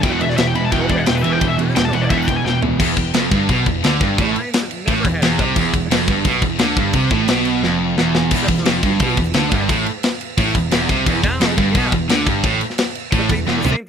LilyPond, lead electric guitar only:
\new Staff \with { instrumentName = "Lead electric guitar" } { \time 4/4 \key e \minor \tempo 4 = 174 g''16 fis''16 e''16 d''16 e''16 g''16 b''16 a''16 g''16 fis''16 d''16 fis''16 g''16 b'16 e''16 g''16 | g''16 e''16 r8 g''16 a''16 fis''16 d''16 e''16 fis''16 g''16 gis''16 g''8 r8 | \key c \lydian r1 | r1 |
r1 | r1 | r1 | r1 |
r1 | r1 | }